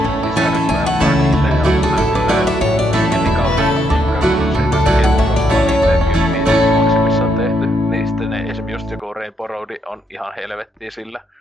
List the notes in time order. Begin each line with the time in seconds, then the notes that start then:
Already playing: A3 E4 A4
0.04 A1 A2 C#4
0.23 E4
0.36 E3 A3 C#4 E4 A4 C#5 G#5 A5
0.54 A3 E5
0.68 B1 E2 E4 G#5
0.86 A3 F#5
1.00 C#2 E3 A3 C#4 E4 C#5 E5 A5
1.19 E4
1.33 D2 D3 A3
1.51 E4
1.64 F#3 A3 D4 E4 F#4 D5 F#5
1.82 E4 F#4 G#4 A4
1.97 A1 A2 E4 A4
2.15 D4 B4
2.28 F#3 A3 E4 F#4 D5 F#5
2.47 D4 E5
2.61 A1 A2 C#4 C#5
2.79 D5
2.93 E3 A3 C#4 E4 A4 C#5 E5 A5
3.12 A3 E5
3.26 E1 B2 E4
3.44 A3 B4
3.57 C#3 A3 C#4 E4 A4 C#5 A5
3.76 E4
3.90 D2 D3 D4
4.08 E4
4.21 D2 F#3 A3 E4 F#4 D5 F#5
4.40 D4
4.54 C#2 A2 A4
4.72 D4 A4
4.85 B1 F#3 A3 E4 F#4 A4 D5 F#5
5.04 E4 F#5
5.18 A1 A2 C#4 E5
5.36 D5
5.49 E3 A3 C#4 E4 C#5 A5
5.69 C#4 C#5
5.82 E1 E2 A4
6.01 C#4
6.14 E3 A3 C#4 E4 A4 C#5 A5
6.32 C#4 E4
6.45 A1 A2 E3 A3 C#4 E4 C#5 A5
6.50 C#4 E4
6.54 A4